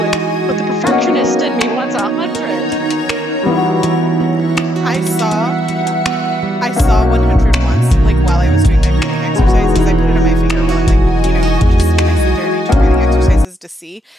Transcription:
Already playing: nylon-string guitar E3 G#3 D#4 F#4, grand piano G#3 B3 D#4 F#4, ambient pad F#4 D#5 G#5
0.13 nylon-string guitar D#4, finger snap, closed hi-hat
0.50 nylon-string guitar G#3
0.84 grand piano A#3 C#4, nylon-string guitar B3, ambient pad D#4 C#5 A#5, closed hi-hat
0.89 grand piano D#4 F#4
1.24 nylon-string guitar A#4
1.61 nylon-string guitar C#5, finger snap, closed hi-hat
1.98 nylon-string guitar D#4, closed hi-hat
2.35 nylon-string guitar A#4, closed hi-hat
2.72 nylon-string guitar D#4, closed hi-hat
2.90 closed hi-hat
3.09 nylon-string guitar A#4, finger snap, closed hi-hat
3.43 nylon-string guitar E3, grand piano G3 B3, ambient pad E5 F#5
3.48 grand piano E4 F4
3.57 grand piano F#4
3.83 nylon-string guitar E3, closed hi-hat
4.20 nylon-string guitar B3
4.57 nylon-string guitar E4, finger snap, closed hi-hat
4.76 nylon-string guitar F#4
4.94 nylon-string guitar G3, closed hi-hat
5.07 closed hi-hat
5.19 closed hi-hat
5.31 nylon-string guitar B3, closed hi-hat
5.68 nylon-string guitar G3, closed hi-hat
5.87 closed hi-hat
6.05 nylon-string guitar B3, finger snap, closed hi-hat
6.43 nylon-string guitar G3
6.76 808-style bass B1, nylon-string guitar B2, grand piano A#3 C#4, ambient pad D#4 C#5 A#5, kick, closed hi-hat
6.81 grand piano D#4 F#4
7.17 nylon-string guitar A#3
7.35 808-style bass B1, kick
7.53 nylon-string guitar C#4, finger snap, closed hi-hat
7.72 808-style bass B2
7.91 808-style bass B1, nylon-string guitar D#3, kick, closed hi-hat
8.28 nylon-string guitar A#3, closed hi-hat
8.46 808-style bass F#2
8.65 808-style bass B1, nylon-string guitar D#3, kick, closed hi-hat
8.83 closed hi-hat
9.02 nylon-string guitar A#3, finger snap, closed hi-hat
9.35 808-style bass E1, nylon-string guitar E3, grand piano G#3 B3, ambient pad F#4 D#5 G#5, kick
9.41 grand piano D#4 F#4
9.76 808-style bass E1, nylon-string guitar E3, closed hi-hat
10.13 nylon-string guitar D#4
10.50 808-style bass D#1, nylon-string guitar E4, finger snap, closed hi-hat
10.69 808-style bass E1, nylon-string guitar F#4
10.87 808-style bass E1, nylon-string guitar G#3, kick, closed hi-hat
11.24 nylon-string guitar C#4, closed hi-hat
11.43 nylon-string guitar D#4
11.61 808-style bass E2, nylon-string guitar G#3, kick, closed hi-hat
11.80 closed hi-hat
11.98 nylon-string guitar D#4, finger snap, closed hi-hat
12.16 808-style bass B1
12.35 nylon-string guitar G#3
12.69 808-style bass B1, nylon-string guitar B2, grand piano A#3 C#4, ambient pad D#4 C#5 A#5, kick, closed hi-hat
12.74 grand piano D4 F#4
12.81 grand piano D#4
13.09 nylon-string guitar A#3
13.28 808-style bass B1, kick

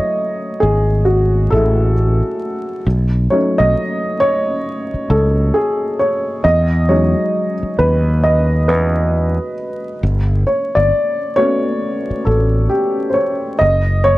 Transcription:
Already playing: upright piano F#3 A3 E4 C#5 D#5
0.60 fretless electric bass G#1, upright piano G#4
1.05 upright piano F#4
1.50 fretless electric bass A1, upright piano A3 E4 G#4 A4
2.87 fretless electric bass B1
3.30 upright piano F#3 A3 C#4 D#4 C#5
3.58 fretless electric bass B1, upright piano D#5
4.20 upright piano C#5
4.94 muted fretless electric bass stroke
5.10 fretless electric bass C#2, upright piano A4
5.54 upright piano G#4
5.99 upright piano C#5
6.44 fretless electric bass E2, upright piano D#5
6.89 upright piano F#3 G#3 D#4 C#5
7.63 muted fretless electric bass stroke
7.79 fretless electric bass D#2, upright piano B4
8.24 upright piano D#5
8.68 fretless electric bass E2, upright piano B4
10.03 fretless electric bass G1
10.47 upright piano C#5
10.75 fretless electric bass G1, upright piano D5
11.36 upright piano A3 B3 C#4 F#4 C#5
12.10 muted fretless electric bass stroke
12.25 fretless electric bass A1, upright piano A4
12.69 upright piano G4
13.10 upright piano C5
13.14 upright piano C#5
13.59 fretless electric bass F#1, upright piano D#5
14.04 upright piano C#5

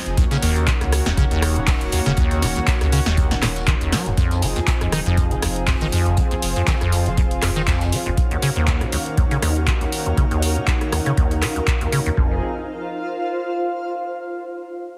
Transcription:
Already playing: analog synth pad F3 C4 D#4 G#4
0.06 sub bass F1, closed hi-hat
0.17 acid bass D#2, analog synth pad D#3 A#3 C#4 F#4, kick, closed hi-hat
0.31 acid bass C#3, snare, closed hi-hat
0.42 sub bass D#1, acid bass D#2, closed hi-hat, open hi-hat
0.56 closed hi-hat
0.67 acid bass D#3, kick, snare, clap, closed hi-hat
0.81 acid bass C#2, sub bass C#2, cross-stick, closed hi-hat
0.92 cross-stick, snare, closed hi-hat, open hi-hat
1.06 sub bass D#1, acid bass D#2, snare, closed hi-hat
1.17 acid bass C#3, kick, closed hi-hat
1.31 acid bass D#2, closed hi-hat
1.42 sub bass D#1, cross-stick, closed hi-hat, open hi-hat
1.56 acid bass D#3, closed hi-hat
1.67 acid bass C#2, kick, snare, clap, closed hi-hat, open hi-hat
1.81 sub bass D#1, closed hi-hat
1.92 acid bass D#2, closed hi-hat, open hi-hat
2.06 sub bass D#1, acid bass C#3, snare, closed hi-hat
2.16 acid bass D#2, kick, closed hi-hat
2.31 closed hi-hat
2.42 sub bass D#1, acid bass D#3, snare, closed hi-hat, open hi-hat
2.56 acid bass C#2, closed hi-hat
2.67 kick, snare, clap, closed hi-hat
2.81 sub bass C#2, acid bass D#2, cross-stick, closed hi-hat
2.92 acid bass C#3, closed hi-hat, open hi-hat
3.06 sub bass D#1, acid bass D#2, snare, closed hi-hat
3.17 kick, closed hi-hat
3.31 acid bass D#3, snare, closed hi-hat
3.42 sub bass D#1, acid bass A#2, cross-stick, snare, clap, closed hi-hat, open hi-hat
3.56 snare, closed hi-hat
3.67 acid bass D#3, kick, clap, closed hi-hat
3.80 sub bass D#1, acid bass D#2, closed hi-hat
3.92 acid bass F#3, snare, closed hi-hat, open hi-hat
4.06 sub bass D#1, acid bass D#2, closed hi-hat
4.17 acid bass F2, analog synth pad F3 C4 D#4 G#4, kick, closed hi-hat
4.31 snare, closed hi-hat
4.42 sub bass F1, acid bass F3, closed hi-hat, open hi-hat
4.53 acid bass D#2, ambient pad F5, closed hi-hat
4.62 ambient pad C5
4.67 kick, snare, clap, closed hi-hat
4.81 sub bass D#1, acid bass F2, cross-stick, closed hi-hat
4.92 acid bass D#3, cross-stick, snare, closed hi-hat, open hi-hat
5.06 sub bass F1, acid bass F2, closed hi-hat
5.17 kick, closed hi-hat
5.31 acid bass F3, closed hi-hat
5.42 sub bass F1, acid bass D#2, cross-stick, closed hi-hat, open hi-hat
5.56 closed hi-hat
5.67 acid bass F2, kick, snare, clap, closed hi-hat, open hi-hat
5.81 sub bass F1, acid bass D#3, closed hi-hat
5.92 acid bass F2, closed hi-hat, open hi-hat
6.06 sub bass F1, closed hi-hat
6.16 acid bass F3, analog synth pad F4, kick, closed hi-hat
6.31 acid bass D#2, closed hi-hat
6.42 sub bass F1, closed hi-hat, open hi-hat
6.56 acid bass F2, closed hi-hat
6.67 acid bass D#3, kick, snare, clap, closed hi-hat
6.81 sub bass D#1, acid bass F2, cross-stick, closed hi-hat
6.92 closed hi-hat, open hi-hat
7.06 sub bass F1, acid bass F3, closed hi-hat
7.17 acid bass D#2, kick, closed hi-hat
7.31 closed hi-hat
7.42 sub bass F1, acid bass F2, cross-stick, snare, clap, closed hi-hat, open hi-hat
7.56 acid bass D#3, snare, closed hi-hat
7.67 acid bass F2, kick, snare, clap, closed hi-hat
7.81 sub bass F1, snare, closed hi-hat
7.92 acid bass F3, closed hi-hat, open hi-hat
8.06 sub bass F1, acid bass D#2, closed hi-hat
8.17 analog synth pad D#3 A#3 C#4 F#4, ambient pad D#4, kick, closed hi-hat
8.31 acid bass D#2, closed hi-hat
8.42 acid bass C#3, open hi-hat
8.56 acid bass D#2, closed hi-hat
8.65 ambient pad A#4, kick, clap, closed hi-hat
8.81 acid bass D#3, cross-stick, closed hi-hat
8.92 acid bass C#2, open hi-hat
9.06 closed hi-hat
9.17 acid bass D#2, kick, closed hi-hat
9.31 acid bass C#3, closed hi-hat
9.42 acid bass D#2, cross-stick, open hi-hat
9.56 closed hi-hat
9.67 acid bass D#3, kick, clap, closed hi-hat
9.81 acid bass C#2, closed hi-hat
9.92 open hi-hat
10.06 acid bass D#2, closed hi-hat
10.17 acid bass C#3, kick, closed hi-hat
10.31 acid bass D#2, closed hi-hat
10.42 open hi-hat
10.56 acid bass D#3, closed hi-hat
10.67 acid bass C#2, kick, clap, closed hi-hat
10.81 cross-stick, closed hi-hat
10.92 acid bass D#2, cross-stick, open hi-hat
11.06 acid bass C#3, closed hi-hat
11.17 acid bass D#2, kick, closed hi-hat
11.31 closed hi-hat
11.42 acid bass D#3, cross-stick, clap, open hi-hat
11.56 acid bass C#2, closed hi-hat
11.67 kick, clap, closed hi-hat
11.81 acid bass D#2, closed hi-hat
11.92 acid bass C#3, open hi-hat
12.06 acid bass D#2, closed hi-hat
12.17 sub bass F1, acid bass F2, analog synth pad F3 C4 D#4 G#4, ambient pad F4, kick
12.26 ambient pad C5
12.33 ambient pad F5

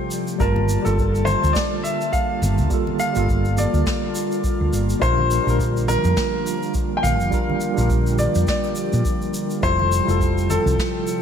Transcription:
Already playing: analog synth pad C3 F3 G3 A3 G5, tine electric piano G3 F4 G4 A4
0.11 shaker
0.27 shaker
0.38 fretless electric bass G1, analog synth pad D3 A#3 F4 A5, tine electric piano G3 A#3 F4 A5, grand piano A#4, kick, shaker
0.56 high conga
0.69 shaker
0.82 fretless electric bass G1, tine electric piano G3 A#3, grand piano A4, shaker
0.87 tine electric piano F4 A4
0.98 kick, shaker
1.15 shaker
1.25 grand piano C5, high conga, shaker
1.44 fretless electric bass D2, shaker
1.53 grand piano D5, kick, snare, shaker
1.83 grand piano E5, shaker
2.01 shaker
2.13 grand piano F5, kick, shaker
2.42 fretless electric bass G1, high conga, shaker
2.58 fretless electric bass D2, shaker
2.70 tine electric piano G3 A#3 F4 A4, kick, shaker
2.87 high conga
3.00 grand piano F5, shaker
3.13 fretless electric bass G1, tine electric piano G3 A#3, shaker
3.17 tine electric piano F4 A4
3.29 kick, shaker
3.45 shaker
3.58 grand piano D5, high conga, shaker
3.74 fretless electric bass D2, shaker
3.86 kick, snare, shaker
4.15 shaker
4.32 shaker
4.44 kick, shaker
4.61 fretless electric bass D2
4.73 fretless electric bass G1, shaker
4.90 shaker
4.99 fretless electric bass A#1, analog synth pad D3 F3 G3, tine electric piano G3 D4 F4 A#4, grand piano C5, kick, shaker
5.18 high conga
5.31 shaker
5.43 fretless electric bass A#1, tine electric piano G3 D4
5.48 tine electric piano F4 A#4, shaker
5.60 kick, shaker
5.77 shaker
5.88 grand piano A#4, high conga, shaker
6.04 fretless electric bass F2, shaker
6.17 kick, snare, shaker
6.47 shaker
6.62 shaker
6.74 kick, shaker
6.97 grand piano G5
7.03 fretless electric bass A#1, grand piano F5, high conga, shaker
7.20 fretless electric bass F1, shaker
7.31 tine electric piano G3 D4 F4 A#4, analog synth pad G4, kick, shaker
7.50 high conga
7.61 shaker
7.74 fretless electric bass A#1, tine electric piano G3 D4, shaker
7.78 tine electric piano F4 A#4
7.90 kick, shaker
8.07 shaker
8.18 grand piano D5, high conga, shaker
8.35 fretless electric bass F2, shaker
8.47 grand piano D5, kick, snare, shaker
8.64 shaker
8.75 shaker
8.93 fretless electric bass A#2, shaker
9.05 kick, shaker
9.22 shaker
9.34 shaker
9.50 shaker
9.61 fretless electric bass F1, analog synth pad C3 A4 G5, tine electric piano G3 E4 F4 A4, grand piano C5, kick, shaker
9.79 high conga
9.92 shaker
10.04 tine electric piano G3 E4
10.08 fretless electric bass F1, tine electric piano F4 A4, shaker
10.21 kick, shaker
10.38 shaker
10.50 grand piano A4, high conga, shaker
10.66 fretless electric bass C2, shaker
10.78 kick, snare, shaker
11.07 shaker

